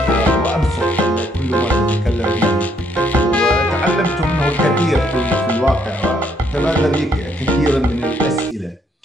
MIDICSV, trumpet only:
0, 0, Header, 1, 2, 480
1, 0, Start_track
1, 0, Key_signature, -4, "minor"
1, 0, Tempo, 361011
1, 827, Time_signature, 4, 2, 24, 8
1, 11315, End_track
2, 0, Start_track
2, 0, Title_t, "Trumpet"
2, 0, Program_c, 0, 56
2, 0, Note_on_c, 0, 72, 91
2, 115, Note_on_c, 0, 68, 93
2, 135, Note_off_c, 0, 72, 0
2, 355, Note_on_c, 0, 70, 94
2, 375, Note_off_c, 0, 68, 0
2, 1310, Note_off_c, 0, 70, 0
2, 4433, Note_on_c, 0, 68, 116
2, 4909, Note_on_c, 0, 63, 95
2, 4929, Note_off_c, 0, 68, 0
2, 5149, Note_on_c, 0, 65, 84
2, 5169, Note_off_c, 0, 63, 0
2, 5384, Note_off_c, 0, 65, 0
2, 5392, Note_on_c, 0, 65, 78
2, 5610, Note_off_c, 0, 65, 0
2, 5626, Note_on_c, 0, 63, 88
2, 5847, Note_off_c, 0, 63, 0
2, 5863, Note_on_c, 0, 65, 85
2, 5971, Note_off_c, 0, 65, 0
2, 6096, Note_on_c, 0, 60, 87
2, 6579, Note_on_c, 0, 64, 86
2, 6599, Note_off_c, 0, 60, 0
2, 6812, Note_off_c, 0, 64, 0
2, 6820, Note_on_c, 0, 64, 81
2, 7729, Note_off_c, 0, 64, 0
2, 11315, End_track
0, 0, End_of_file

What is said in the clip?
وأنصت إلى كل ما تتكلم به. وتعلمت منه الكثير في في الواقع وتبادل لي كثيرا من الأسئلة.